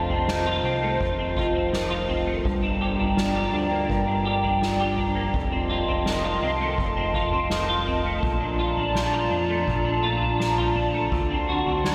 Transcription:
Already playing: clean electric guitar F2 F3 A3 F4, ambient pad F4 C5 D#5 A5
0.09 analog synth bass F1, clean electric guitar C4, floor tom
0.28 clean electric guitar D#3, snare
0.46 clean electric guitar F4
0.64 analog synth bass C2, clean electric guitar C4
0.83 clean electric guitar A3
1.01 analog synth bass F1, clean electric guitar F2, kick
1.19 clean electric guitar C4
1.37 clean electric guitar F4, kick
1.55 clean electric guitar C4, floor tom
1.73 clean electric guitar D#3, snare
1.90 clean electric guitar F4
2.09 clean electric guitar C4, floor tom
2.27 clean electric guitar A3
2.44 analog synth bass G1, clean electric guitar G2, ambient pad D5 G5 A#5, kick, floor tom
2.63 clean electric guitar D4
2.81 clean electric guitar G4
2.99 analog synth bass G1, clean electric guitar D4, floor tom
3.17 clean electric guitar F3, snare
3.35 clean electric guitar G4
3.53 analog synth bass D2, clean electric guitar D4
3.71 clean electric guitar A#3
3.89 analog synth bass G1, clean electric guitar G2, kick
4.07 clean electric guitar D4
4.25 clean electric guitar G4
4.44 clean electric guitar D4, floor tom
4.61 clean electric guitar F3, snare
4.80 clean electric guitar G4
4.97 clean electric guitar D4, floor tom
5.15 clean electric guitar A#3
5.33 analog synth bass F1, clean electric guitar F2, ambient pad D#5 A5 C6, kick, floor tom
5.52 clean electric guitar C4
5.70 clean electric guitar F4
5.88 analog synth bass F1, clean electric guitar C4, floor tom
6.06 clean electric guitar D#3, snare
6.24 clean electric guitar F4
6.42 analog synth bass C2, clean electric guitar C4
6.61 clean electric guitar A3
6.78 analog synth bass F1, clean electric guitar F2, kick
6.97 clean electric guitar C4
7.14 clean electric guitar F4, kick
7.32 clean electric guitar C4, floor tom
7.50 clean electric guitar D#3, snare
7.69 clean electric guitar F4
7.87 clean electric guitar C4, floor tom
8.05 clean electric guitar A3
8.23 analog synth bass A#1, clean electric guitar A#2, ambient pad F4 D5 A#5, kick, floor tom
8.41 clean electric guitar D4
8.59 clean electric guitar F4
8.77 analog synth bass A#1, clean electric guitar D4, floor tom
8.95 clean electric guitar F3, snare
9.13 clean electric guitar F4
9.31 analog synth bass F2, clean electric guitar D4
9.49 clean electric guitar A3
9.67 analog synth bass A#1, clean electric guitar A#2, kick
9.85 clean electric guitar D4
10.03 clean electric guitar F4
10.21 clean electric guitar D4, floor tom
10.39 clean electric guitar F3, snare
10.58 clean electric guitar F4, floor tom
10.76 clean electric guitar D4, floor tom
10.94 clean electric guitar A3
11.12 analog synth bass D2, clean electric guitar D3, ambient pad F#4 D5 C6, kick, floor tom
11.30 clean electric guitar C4
11.49 clean electric guitar F#4
11.66 analog synth bass D2, clean electric guitar C4, floor tom
11.85 clean electric guitar F#3, snare

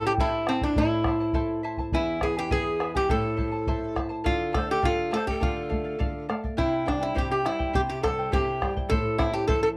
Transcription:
Already playing: nylon-string guitar A2
0.04 charango E4 C5 A5, pan flute G4, resonator guitar played with a steel bar G4
0.18 pan flute E4, charango E4 A4 C5 E5 A5, resonator guitar played with a steel bar E4, bombo low
0.47 resonator guitar played with a steel bar C4, pan flute C4, charango E4 C5 E5 A5, bombo rim
0.61 resonator guitar played with a steel bar D4, pan flute D4, charango E4 C5 A5, bombo low
0.76 nylon-string guitar A2, charango E4 A4 C5 E5 A5, resonator guitar played with a steel bar E4, pan flute E4, bombo low
1.04 charango E4 C5 E5 A5, bombo rim, bombo low
1.20 charango E4 C5 A5
1.33 charango E4 A4 C5 E5 A5, bombo low
1.63 charango E4 C5 E5 A5
1.77 charango E4 C5 A5, bombo low
1.92 nylon-string guitar E2, charango E4 G#4 B4 E5 G#5, resonator guitar played with a steel bar E4, pan flute E4, bombo low
2.21 charango E4 B4 E5 G#5, pan flute G#4, resonator guitar played with a steel bar G#4, bombo rim, bombo low
2.36 charango E4 B4 G#5, pan flute G4, resonator guitar played with a steel bar G4
2.51 charango E4 G#4 B4 E5 G#5, pan flute G#4, resonator guitar played with a steel bar G#4, bombo low
2.80 charango E4 B4 E5 G#5, bombo rim
2.95 charango E4 B4 G#5, pan flute G4, resonator guitar played with a steel bar G4, bombo low
3.09 nylon-string guitar A2, charango E4 A4 C5 E5 A5, pan flute A4, resonator guitar played with a steel bar A4, bombo low
3.37 charango E4 C5 E5 A5, bombo low
3.52 charango E4 C5 A5
3.67 charango E4 A4 C5 E5 A5, bombo low
3.96 charango E4 C5 E5 A5, bombo rim, bombo low
4.09 charango E4 C5 A5
4.24 nylon-string guitar D3, resonator guitar played with a steel bar F4, charango A4 D5 F5, pan flute A4, bombo low
4.52 nylon-string guitar A3, charango A4 D5 F5, resonator guitar played with a steel bar A4, pan flute C5, bombo rim, bombo low
4.67 pan flute A4, charango D5 F5
4.71 resonator guitar played with a steel bar G4
4.82 nylon-string guitar D3, resonator guitar played with a steel bar F4, charango A4 D5 F5, pan flute A4, bombo low
5.11 nylon-string guitar A3, charango A4 D5 F5, resonator guitar played with a steel bar A4, bombo rim
5.15 pan flute C5
5.26 resonator guitar played with a steel bar G4, pan flute A4, charango D5 F5, bombo low
5.40 nylon-string guitar D3, resonator guitar played with a steel bar F4, charango A4 D5 F5, pan flute A4, bombo low
5.69 nylon-string guitar A3, charango A4 D5 F5, bombo low
5.84 charango D5 F5
5.99 nylon-string guitar D3, charango A4 D5 F5, bombo low
6.29 nylon-string guitar A3, charango A4 D5 F5, bombo rim
6.44 charango D5 F5, bombo low
6.57 nylon-string guitar C3, charango E4 G4 C5 E5 G5, resonator guitar played with a steel bar E4, pan flute E4, bombo low
6.86 nylon-string guitar G3, pan flute D4, resonator guitar played with a steel bar D4, charango E4 C5 E5 G5, bombo rim, bombo low
7.00 pan flute E4, charango E4 C5 G5, resonator guitar played with a steel bar E4
7.14 nylon-string guitar C3, charango E4 G4 C5 E5 G5, pan flute G4, resonator guitar played with a steel bar G4, bombo low
7.30 pan flute G4, resonator guitar played with a steel bar G4
7.45 nylon-string guitar G3, charango E4 C5 E5 G5, pan flute E4, resonator guitar played with a steel bar E4, bombo rim
7.59 charango E4 C5 G5, bombo low
7.73 nylon-string guitar C3, charango E4 G4 C5 E5 G5, pan flute G4, resonator guitar played with a steel bar G4, bombo low
7.89 pan flute G4, resonator guitar played with a steel bar G4
8.02 nylon-string guitar G3, charango E4 C5 E5 G5, pan flute A4, resonator guitar played with a steel bar A4, bombo rim, bombo low
8.19 charango E4 C5 G5
8.32 nylon-string guitar C3, charango E4 G4 C5 E5 G5, pan flute G4, resonator guitar played with a steel bar G4, bombo low
8.61 nylon-string guitar G3, charango E4 C5 E5 G5, bombo rim, bombo low
8.76 charango E4 C5 G5, bombo low
8.89 nylon-string guitar A2, charango E4 A4 C5 E5 A5, pan flute A4, resonator guitar played with a steel bar A4, bombo low
9.18 nylon-string guitar C4, resonator guitar played with a steel bar E4, pan flute E4, charango E4 C5 E5 A5, bombo rim, bombo low
9.32 charango E4 C5 A5, pan flute G4, resonator guitar played with a steel bar G4
9.47 nylon-string guitar E3, charango E4 A4 C5 E5 A5, resonator guitar played with a steel bar A4, pan flute A4, bombo low
9.63 resonator guitar played with a steel bar A4, pan flute A4

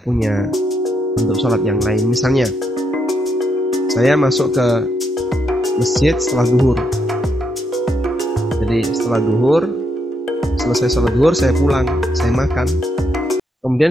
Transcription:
0.22 kalimba C#4, cabasa
0.38 kalimba D#4
0.53 kalimba F#4, cabasa
0.71 cabasa
0.85 kalimba A#4, cabasa
1.17 kalimba C#4, cabasa
1.34 kalimba D#4, cabasa
1.49 kalimba F#4, cabasa
1.81 cabasa
1.98 cabasa
2.13 cabasa
2.45 cabasa
2.62 kalimba A#4, cabasa
2.77 kalimba C#4, cabasa
2.94 kalimba D#4
3.08 kalimba F#4, cabasa
3.26 cabasa
3.41 kalimba A#4, cabasa
3.73 kalimba C#4, cabasa
3.89 kalimba D#4, cabasa
4.05 kalimba F#4, cabasa
4.37 cabasa
4.54 cabasa
4.69 cabasa
5.01 cabasa
5.17 kalimba A#4, cabasa
5.32 kalimba D#4, kick, cabasa
5.48 kalimba F#4, darbuka tek
5.64 kalimba G#4, cabasa
5.81 cabasa
5.95 kalimba B4, kick, cabasa
6.12 darbuka ka
6.27 kalimba D#4, cabasa
6.44 kalimba F#4, cabasa
6.59 kalimba G#4, kick, cabasa
6.77 darbuka tek
6.92 darbuka dum, cabasa
7.09 darbuka ka, darbuka tek, cabasa
7.24 kick, cabasa
7.41 darbuka ka, darbuka tek
7.56 cabasa
7.72 kalimba B4, cabasa
7.88 kalimba C#4, kick, cabasa
8.04 kalimba F4, darbuka tek
8.20 kalimba G#4, cabasa
8.36 darbuka dum, cabasa
8.51 kalimba A#4, kick, cabasa
8.68 darbuka ka
8.83 kalimba C#4, cabasa
9.00 kalimba F4, cabasa
9.15 kalimba G#4
10.28 kalimba A#4
10.43 sub bass D#2, kalimba C#4, kick, cabasa
10.60 kalimba D#4, darbuka tek
10.75 kalimba F#4, cabasa
10.91 sub bass A#1, cabasa
11.07 kalimba A#4, kick, cross-stick, cabasa
11.23 darbuka ka
11.38 sub bass D#2, kalimba C#4, cabasa
11.55 kalimba D#4, cabasa
11.70 kalimba F#4, kick, cabasa
11.87 sub bass D#2, darbuka tek
12.03 cross-stick, cabasa
12.20 darbuka ka, darbuka tek, cabasa
12.34 sub bass D#2, kick, cabasa
12.50 darbuka ka, darbuka tek
12.67 cabasa
12.83 kalimba A#4, cabasa
12.98 sub bass D#2, kalimba C#4, kick, cabasa
13.14 kalimba D#4, darbuka tek
13.30 kalimba F#4, cabasa

